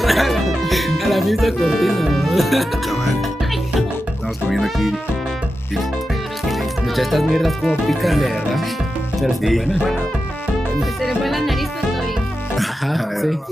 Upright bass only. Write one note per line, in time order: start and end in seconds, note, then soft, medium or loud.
0.04 0.58 C2 medium
0.71 0.98 E2 loud
1.05 1.32 G2 medium
1.39 1.92 D2 medium
2.06 2.33 F2 loud
2.39 2.66 A1 medium
2.74 3.27 G1 medium
3.41 3.67 B1 medium
3.74 4.01 D2 medium
4.08 4.62 C2 medium
4.75 4.89 C2 medium
5.09 5.36 C2 medium
5.43 5.97 C2 medium
6.10 6.23 C2 loud
6.43 6.70 C2 loud
6.78 7.31 A1 medium
7.45 7.58 A1 loud
7.79 8.06 A1 loud
8.12 8.66 A1 medium
8.79 8.93 A1 loud
8.96 9.11 B1 medium
9.13 9.29 A1 medium
9.30 9.45 G1 medium
9.47 10.01 F1 medium
10.15 10.28 F1 loud
10.48 10.75 F1 loud
10.82 11.36 F1 medium
11.49 11.63 F1 loud
11.83 12.10 F1 loud
12.17 12.58 G1 medium